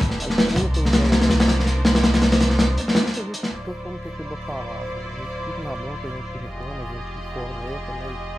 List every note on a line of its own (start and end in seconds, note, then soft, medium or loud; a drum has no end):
0.00 0.54 C4 medium
0.00 0.53 G4 medium
0.00 0.54 A4 medium
0.00 0.54 B4 medium
0.00 kick medium
0.00 closed hi-hat medium
0.10 0.55 E1 medium
0.10 snare soft
0.20 closed hi-hat medium
0.30 snare soft
0.38 snare loud
0.38 open hi-hat medium
0.48 snare soft
0.56 1.29 C2 loud
0.56 3.48 D4 medium
0.56 3.48 D#4 medium
0.56 3.48 A#4 medium
0.56 3.48 C5 medium
0.56 kick loud
0.56 closed hi-hat medium
0.74 closed hi-hat medium
0.85 snare soft
0.93 snare loud
0.93 closed hi-hat medium
1.04 snare medium
1.12 snare loud
1.12 closed hi-hat medium
1.21 snare loud
1.21 closed hi-hat medium
1.30 2.02 C2 medium
1.30 snare loud
1.30 closed hi-hat medium
1.40 snare loud
1.40 closed hi-hat medium
1.48 snare loud
1.48 closed hi-hat medium
1.60 snare medium
1.66 snare soft
1.66 closed hi-hat medium
1.85 snare loud
1.85 closed hi-hat medium
1.95 snare loud
1.95 closed hi-hat medium
2.04 2.76 C2 loud
2.04 snare loud
2.04 closed hi-hat medium
2.14 snare loud
2.14 closed hi-hat medium
2.22 snare loud
2.22 closed hi-hat medium
2.32 snare loud
2.32 closed hi-hat medium
2.40 snare loud
2.40 closed hi-hat medium
2.50 snare soft
2.59 snare loud
2.59 closed hi-hat medium
2.78 closed hi-hat medium
2.88 snare medium
2.95 snare loud
2.95 closed hi-hat medium
3.06 snare soft
3.14 closed hi-hat medium
3.34 closed hi-hat medium
3.43 snare soft
3.51 6.44 D1 medium
3.51 6.43 E4 medium
3.51 8.38 F4 medium
3.51 6.42 C5 medium
3.51 6.43 D5 medium
6.45 8.38 F1 medium
6.45 8.38 G4 medium
6.45 8.38 G#4 medium
6.45 8.38 D#5 medium